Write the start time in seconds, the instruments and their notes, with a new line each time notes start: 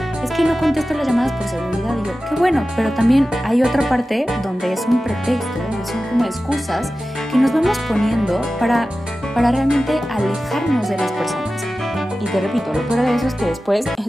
Already playing: fingered electric bass A1, upright piano F#4 F#5
0.00 trombone F#4, upright piano F#6
0.13 trombone D4, high bongo, high conga, low conga, maracas
0.29 upright piano A3 A4 A5, trombone E4, high conga, maracas
0.44 fingered electric bass E1, upright piano F#4 F#5 F#6, high bongo, low bongo, high conga, claves, maracas
0.61 trombone E4, high conga, maracas
0.77 upright piano G3 G4 G5, trombone F#4, high bongo, high conga, maracas
0.93 upright piano D4 D5 D6, trombone E4, high conga, claves, maracas
1.09 high bongo, high conga, maracas
1.24 fingered electric bass B1, upright piano G4 G5 G6, high bongo, maracas
1.41 high bongo, high conga, claves, maracas
1.57 upright piano D4 D5 D6, high bongo, high conga, maracas
1.72 fingered electric bass A1, trombone G3, upright piano G4 G5 G6, high bongo, low bongo, high conga, maracas
1.89 upright piano C#4 C#5 C#6, high bongo, high conga, maracas
2.05 trombone B3, high bongo, high conga, claves, maracas
2.20 trombone C#4, upright piano E4 E5 E6, high conga, maracas
2.36 high bongo, high conga, maracas
2.52 fingered electric bass E2, trombone C#4, upright piano G4 G5 G6, high conga, low conga, claves, maracas
2.69 high bongo, high conga, maracas
2.84 upright piano C#4 C#5 C#6, high conga, maracas
3.00 fingered electric bass B1, upright piano G4 G5 G6, high bongo, low bongo, high conga, claves, maracas
3.17 trombone D4, high conga, maracas
3.32 fingered electric bass B1, trombone D4, upright piano B4 D5 F#5, low bongo, high conga, claves, maracas
3.63 fingered electric bass B1, trombone D4, upright piano B4 D5 F#5, low bongo, high conga, claves, maracas
3.79 fingered electric bass B1, trombone D4, upright piano B4 D5 F#5, low bongo, high conga, claves, maracas
4.27 fingered electric bass B1, trombone D4, upright piano B4 D5 F#5, low bongo, high conga, claves, maracas
4.60 baritone saxophone D3, trombone A3, high bongo, high conga, claves, maracas
4.76 trombone A3, upright piano B3 B4 B5, high conga, maracas
4.91 high bongo, high conga, maracas
5.07 fingered electric bass F#2, baritone saxophone B2, upright piano A3 A4 A5, trombone C#4, high bongo, high conga, low conga, claves, maracas
5.23 high bongo, high conga, low conga, maracas
5.40 baritone saxophone D3, upright piano B3 B4 B5, trombone B3, high bongo, high conga, maracas
5.55 fingered electric bass A1, trombone A3, high bongo, low bongo, high conga, claves, maracas
5.71 upright piano G3 G4 G5, trombone A3, high bongo, maracas
5.87 baritone saxophone E3, upright piano G3 G4 G5, high bongo, high conga, maracas
6.04 high conga, claves, maracas
6.19 upright piano E4 E5 E6, high bongo, high conga, maracas
6.34 fingered electric bass E2, high bongo, maracas
6.51 baritone saxophone G3, upright piano G4 G5 G6, high bongo, high conga, claves, maracas
6.68 baritone saxophone G3, upright piano E4 E5 E6, high bongo, high conga, maracas
6.83 fingered electric bass D2, upright piano G4 G5 G6, high bongo, low bongo, high conga, maracas
6.99 upright piano A3 A4 A5, high bongo, high conga, maracas
7.15 baritone saxophone D3, trombone A3, high bongo, high conga, claves, maracas
7.31 trombone A3, upright piano C#4 C#5 C#6, high conga, maracas
7.47 high bongo, high conga, maracas
7.63 fingered electric bass A1, baritone saxophone C#3, upright piano A3 A4 A5, trombone B3, high bongo, high conga, low conga, claves, maracas
7.79 high bongo, high conga, maracas
7.95 baritone saxophone D3, trombone A3, upright piano C#4 C#5 C#6, high bongo, high conga, maracas
8.11 fingered electric bass A1, trombone G3, high bongo, low bongo, high conga, claves, maracas
8.27 upright piano E3 E4 E5, trombone G3, high bongo, maracas
8.43 baritone saxophone E3, upright piano E3 E4 E5, high bongo, high conga, maracas
8.58 high conga, claves, maracas
8.75 upright piano C#4 C#5 C#6, high bongo, high conga, maracas
8.90 fingered electric bass E2, maracas
9.06 baritone saxophone A3, upright piano E4 E5 E6, high bongo, high conga, claves, maracas
9.22 fingered electric bass C#2, baritone saxophone A3, upright piano C#4 C#5 C#6, high conga, maracas
9.38 fingered electric bass B1, upright piano E4 E5 E6, high bongo, low bongo, high conga, maracas
9.54 upright piano A3 A4 A5, high bongo, high conga, maracas
9.70 baritone saxophone D3, trombone B3, high bongo, high conga, claves, maracas
9.87 upright piano B3 B4 B5, trombone B3, high conga, maracas
10.02 high bongo, high conga, maracas
10.18 fingered electric bass B2, baritone saxophone B2, upright piano A3 A4 A5, trombone D4, high bongo, high conga, low conga, claves, maracas
10.34 high bongo, high conga, maracas
10.50 baritone saxophone D3, upright piano B3 B4 B5, trombone C#4, high bongo, high conga, maracas
10.66 fingered electric bass A2, trombone B3, high bongo, low bongo, high conga, claves, maracas
10.82 upright piano F#3 F#4 F#5, high bongo, maracas
10.98 baritone saxophone E3, upright piano F#3 F#4 F#5, trombone D4, high bongo, high conga, maracas
11.14 trombone D4, high conga, claves, maracas
11.30 upright piano D4 D5 D6, high bongo, high conga, maracas
11.45 fingered electric bass A2, trombone F#4, high bongo, maracas
11.62 baritone saxophone F#3, upright piano F#4 F#5 F#6, high bongo, high conga, claves, maracas
11.77 fingered electric bass A2, baritone saxophone F#3, upright piano D4 D5 D6, trombone E4, high bongo, high conga, maracas
11.93 fingered electric bass G2, trombone D4, upright piano F#4 F#5 F#6, high bongo, low bongo, high conga, maracas
12.10 upright piano B3 B4 B5, high bongo, high conga, maracas
12.26 baritone saxophone D3, trombone A3, high bongo, high conga, claves, maracas
12.42 trombone A3, upright piano D4 D5 D6, high conga, maracas
12.58 high bongo, high conga, maracas
12.74 fingered electric bass D2, baritone saxophone B2, upright piano B3 B4 B5, trombone B3, high bongo, high conga, low conga, claves, maracas
12.90 trombone C#4, high bongo, high conga, maracas
13.06 baritone saxophone D3, upright piano D4 D5 D6, high bongo, high conga, maracas
13.21 fingered electric bass A1, trombone B3, high bongo, low bongo, high conga, claves, maracas
13.38 upright piano G3 G4 G5, trombone C#4, high bongo, maracas
13.85 fingered electric bass A1, baritone saxophone E3, trombone C#4, upright piano A4 C#5 E5, low bongo, high conga, claves, maracas